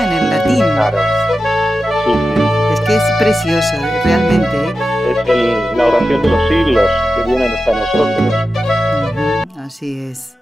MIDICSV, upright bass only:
0, 0, Header, 1, 2, 480
1, 0, Start_track
1, 0, Tempo, 480384
1, 207, Time_signature, 4, 2, 24, 8
1, 4524, Tempo, 487013
1, 9364, End_track
2, 0, Start_track
2, 0, Title_t, "Upright bass"
2, 0, Program_c, 0, 32
2, 0, Note_on_c, 0, 28, 86
2, 121, Note_off_c, 0, 28, 0
2, 211, Note_on_c, 0, 33, 57
2, 414, Note_off_c, 0, 33, 0
2, 451, Note_on_c, 0, 33, 89
2, 2044, Note_off_c, 0, 33, 0
2, 2122, Note_on_c, 0, 38, 58
2, 2325, Note_off_c, 0, 38, 0
2, 2360, Note_on_c, 0, 33, 101
2, 3957, Note_off_c, 0, 33, 0
2, 4041, Note_on_c, 0, 40, 57
2, 4243, Note_off_c, 0, 40, 0
2, 4274, Note_on_c, 0, 35, 89
2, 5882, Note_off_c, 0, 35, 0
2, 5972, Note_on_c, 0, 33, 55
2, 6172, Note_off_c, 0, 33, 0
2, 6210, Note_on_c, 0, 28, 93
2, 7802, Note_off_c, 0, 28, 0
2, 7891, Note_on_c, 0, 33, 59
2, 8089, Note_off_c, 0, 33, 0
2, 8126, Note_on_c, 0, 33, 94
2, 9364, Note_off_c, 0, 33, 0
2, 9364, End_track
0, 0, End_of_file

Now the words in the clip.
En el latín. Claro. Sí, sí. Es que es precioso, realmente. ¿eh? Es el, la oración de los siglos que vienen hasta nosotros, así es.